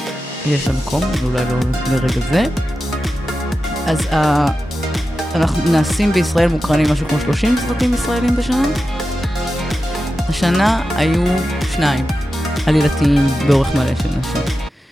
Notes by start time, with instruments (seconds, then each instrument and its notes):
Already playing: detuned saw bass A#1, analog synth pad C#3 F3 A#3, clean electric guitar G3 A#3 D#4 A#4, reverse cymbal, riser
0.07 snare, closed hi-hat
0.66 detuned saw bass F1, analog synth pad C3 F3 G#3, supersaw synth G#3 C4 F4 C5 F5, synth pluck F5, kick, closed hi-hat, crash, impact
0.78 closed hi-hat
0.90 open hi-hat
1.02 detuned saw bass F1, supersaw synth G#3 C4 F4 C5 D#5, synth pluck D#5, closed hi-hat
1.14 kick, snare, closed hi-hat
1.26 closed hi-hat
1.38 detuned saw bass F1, supersaw synth G#3 C4 F4 C5 F5, synth pluck F5, cross-stick, open hi-hat
1.50 closed hi-hat
1.62 kick, cross-stick, closed hi-hat
1.73 detuned saw bass F1, supersaw synth G#3 C4 F4 C5 F5, synth pluck F5, closed hi-hat
1.85 open hi-hat
1.97 closed hi-hat
2.09 kick, snare, closed hi-hat
2.21 detuned saw bass F1, supersaw synth G#3 C4 F4 C5 F5, synth pluck F5, closed hi-hat
2.33 cross-stick, open hi-hat
2.45 closed hi-hat
2.57 detuned saw bass C#2, analog synth pad C#3 G#3, supersaw synth G#3 C#4 F4 C#5 F5, synth pluck F5, kick, closed hi-hat
2.69 closed hi-hat
2.81 open hi-hat
2.92 detuned saw bass C#2, supersaw synth G#3 C#4 F4 C#5 D#5, synth pluck D#5, closed hi-hat
3.04 kick, snare, closed hi-hat
3.16 closed hi-hat
3.28 detuned saw bass C#2, supersaw synth G#3 C#4 F4 C#5 F5, synth pluck F5, cross-stick, open hi-hat
3.40 closed hi-hat
3.52 kick, cross-stick, closed hi-hat
3.64 detuned saw bass C#2, supersaw synth G#3 C#4 F4 C#5 F5, synth pluck F5, snare, open hi-hat
3.76 open hi-hat
3.88 closed hi-hat
4.00 kick, snare, closed hi-hat
4.12 detuned saw bass C#2, supersaw synth G#3 C#4 F4 C#5 F5, synth pluck F5, closed hi-hat
4.23 cross-stick, open hi-hat
4.35 closed hi-hat
4.47 detuned saw bass D#2, analog synth pad D#3 G3 A#3, supersaw synth A#3 D#4 G4 D#5 G5, synth pluck G5, kick, closed hi-hat
4.59 closed hi-hat
4.71 open hi-hat
4.83 detuned saw bass D#2, supersaw synth A#3 D#4 G4 D#5 F5, synth pluck F5, closed hi-hat
4.95 kick, snare, closed hi-hat
5.07 closed hi-hat
5.19 detuned saw bass D#2, supersaw synth A#3 D#4 G4 D#5 G5, synth pluck G5, cross-stick, open hi-hat
5.31 closed hi-hat
5.43 kick, cross-stick, closed hi-hat
5.54 detuned saw bass D#2, supersaw synth A#3 D#4 G4 D#5 G5, synth pluck G5, closed hi-hat
5.66 open hi-hat
5.78 closed hi-hat
5.90 kick, snare, closed hi-hat
6.02 detuned saw bass D#2, supersaw synth A#3 D#4 G4 D#5 G5, synth pluck G5, closed hi-hat
6.14 cross-stick, open hi-hat
6.26 closed hi-hat
6.38 detuned saw bass A#1, analog synth pad C#3 F3 A#3, supersaw synth A#3 C#4 F4 C#5 F5, synth pluck F5, kick, closed hi-hat
6.50 closed hi-hat
6.62 open hi-hat
6.73 detuned saw bass A#1, supersaw synth A#3 C#4 F4 C#5 D#5, synth pluck D#5, closed hi-hat
6.85 kick, snare, closed hi-hat
6.97 closed hi-hat
7.09 detuned saw bass A#1, supersaw synth A#3 C#4 F4 C#5 F5, synth pluck F5, cross-stick, open hi-hat
7.21 closed hi-hat
7.33 kick, cross-stick, closed hi-hat
7.45 detuned saw bass A#1, supersaw synth A#3 C#4 F4 C#5 F5, synth pluck F5, snare, open hi-hat
7.57 detuned saw bass A#1, supersaw synth A#3 C#4 F4 C#5 G5, synth pluck G5, open hi-hat
7.69 closed hi-hat
7.81 kick, snare, closed hi-hat
7.93 detuned saw bass A#1, supersaw synth A#3 C#4 F4 C#5 F5, synth pluck F5, closed hi-hat
8.04 cross-stick, open hi-hat
8.16 closed hi-hat
8.28 detuned saw bass F1, analog synth pad C3 G#3, supersaw synth G#3 C4 F4 C5 F5, synth pluck F5, kick, closed hi-hat
8.40 closed hi-hat
8.51 clean electric guitar F3 G#3 C4 G#4, open hi-hat
8.64 detuned saw bass F1, supersaw synth G#3 C4 F4 C5 D#5, synth pluck D#5, closed hi-hat
8.76 kick, snare, closed hi-hat
8.87 clean electric guitar F3 G#3 C4 G#4, closed hi-hat
9.00 detuned saw bass F1, supersaw synth G#3 C4 F4 C5 F5, synth pluck F5, cross-stick, open hi-hat
9.12 closed hi-hat
9.23 clean electric guitar F3 G#3 C4 G#4, kick, cross-stick, closed hi-hat
9.35 detuned saw bass F1, supersaw synth G#3 C4 F4 C5 F5, synth pluck F5, closed hi-hat
9.47 open hi-hat
9.59 clean electric guitar F3 G#3 C4 A#4, closed hi-hat
9.71 kick, snare, closed hi-hat
9.83 detuned saw bass F1, supersaw synth G#3 C4 F4 C5 F5, synth pluck F5, closed hi-hat
9.94 clean electric guitar F3 G#3 C4 G#4, cross-stick, open hi-hat
10.07 closed hi-hat
10.19 detuned saw bass C#2, analog synth pad C#3, supersaw synth G#3 C#4 F4 C#5 F5, synth pluck F5, kick, closed hi-hat
10.31 closed hi-hat
10.42 clean electric guitar F3 G#3 C#4 G#4, open hi-hat
10.54 detuned saw bass C#2, supersaw synth G#3 C#4 F4 C#5 D#5, synth pluck D#5, closed hi-hat
10.66 kick, snare, closed hi-hat
10.78 clean electric guitar F3 G#3 C#4 G#4, closed hi-hat
10.90 detuned saw bass C#2, supersaw synth G#3 C#4 F4 C#5 F5, synth pluck F5, cross-stick, open hi-hat
11.02 closed hi-hat
11.13 clean electric guitar F3 G#3 C#4 G#4, kick, cross-stick, closed hi-hat
11.26 detuned saw bass C#2, supersaw synth G#3 C#4 F4 C#5 F5, synth pluck F5, snare, open hi-hat
11.38 open hi-hat
11.49 clean electric guitar F3 G#3 C#4 A#4, closed hi-hat
11.62 kick, snare, closed hi-hat
11.73 detuned saw bass C#2, supersaw synth G#3 C#4 F4 C#5 F5, synth pluck F5, closed hi-hat
11.85 clean electric guitar F3 G#3 C#4 G#4, cross-stick, open hi-hat
11.97 closed hi-hat
12.09 detuned saw bass D#2, analog synth pad D#3 G3 A#3, supersaw synth A#3 D#4 G4 D#5 G5, synth pluck G5, kick, closed hi-hat
12.21 closed hi-hat
12.33 clean electric guitar G3 A#3 D#4 A#4, open hi-hat
12.45 detuned saw bass D#2, supersaw synth A#3 D#4 G4 D#5 F5, synth pluck F5, closed hi-hat
12.57 kick, snare, closed hi-hat
12.68 clean electric guitar G3 A#3 D#4 A#4, closed hi-hat
12.81 detuned saw bass D#2, supersaw synth A#3 D#4 G4 D#5 G5, synth pluck G5, cross-stick, open hi-hat
12.93 closed hi-hat
13.04 clean electric guitar G3 A#3 D#4 A#4, kick, cross-stick, closed hi-hat
13.16 detuned saw bass D#2, supersaw synth A#3 D#4 G4 D#5 G5, synth pluck G5, closed hi-hat
13.28 open hi-hat
13.40 clean electric guitar G3 A#3 D#4 C5, closed hi-hat
13.52 kick, snare, closed hi-hat
13.64 detuned saw bass D#2, supersaw synth A#3 D#4 G4 D#5 G5, synth pluck G5, closed hi-hat
13.75 clean electric guitar G3 A#3 D#4 A#4, cross-stick, open hi-hat
13.88 closed hi-hat
14.00 detuned saw bass A#1, analog synth pad C#3 F3, supersaw synth A#3 C#4 F4 C#5 F5, synth pluck F5, kick, closed hi-hat
14.12 closed hi-hat
14.23 clean electric guitar F3 A#3 C#4 A#4, open hi-hat
14.35 detuned saw bass A#1, supersaw synth A#3 C#4 F4 C#5 D#5, synth pluck D#5, closed hi-hat
14.47 kick, snare, closed hi-hat
14.59 clean electric guitar F3 A#3 C#4 A#4, closed hi-hat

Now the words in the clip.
יש לה מקום, אבל אולי לא לרגע זה. אז ה... אנחנו נעשים בישראל מוקרנים משהו כמו 30 סרטים ישראלים בשנה. השנה היו שניים, עלילתיים באורך מלא של נשים.